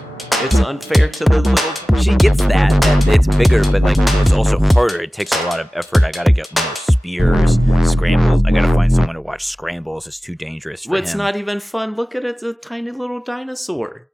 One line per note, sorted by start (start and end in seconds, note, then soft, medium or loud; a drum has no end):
0.00 2.20 A4 medium
0.00 2.20 D5 medium
0.00 2.20 F#5 medium
0.00 downlifter medium
0.20 closed hi-hat soft
0.32 clap loud
0.32 closed hi-hat medium
0.51 0.62 C2 medium
0.51 closed hi-hat medium
0.82 closed hi-hat soft
0.95 kick loud
0.95 closed hi-hat medium
1.14 closed hi-hat medium
1.26 1.55 C2 medium
1.26 kick loud
1.45 closed hi-hat soft
1.57 clap loud
1.57 closed hi-hat medium
1.76 closed hi-hat medium
1.89 2.18 C2 medium
1.89 kick medium
2.20 2.80 G1 medium
2.20 kick loud
2.20 closed hi-hat medium
2.39 closed hi-hat soft
2.70 closed hi-hat soft
2.82 3.43 G1 medium
2.82 clap loud
2.82 closed hi-hat medium
3.01 closed hi-hat soft
3.14 kick loud
3.32 closed hi-hat soft
3.45 3.92 G1 loud
3.45 kick loud
3.45 closed hi-hat medium
3.64 closed hi-hat soft
3.95 4.54 G1 medium
3.95 closed hi-hat soft
4.08 clap loud
4.08 closed hi-hat medium
4.26 kick medium
4.26 closed hi-hat medium
4.57 4.68 G1 medium
4.70 kick loud
4.70 closed hi-hat medium
4.89 closed hi-hat soft
5.20 closed hi-hat soft
5.26 closed hi-hat soft
5.32 clap loud
5.32 closed hi-hat medium
5.42 closed hi-hat soft
5.51 closed hi-hat soft
5.82 closed hi-hat soft
5.95 kick loud
5.95 closed hi-hat medium
6.14 closed hi-hat soft
6.26 kick loud
6.44 closed hi-hat soft
6.57 clap loud
6.57 closed hi-hat medium
6.76 closed hi-hat soft
6.89 kick medium
7.19 9.03 E1 medium
7.19 impact medium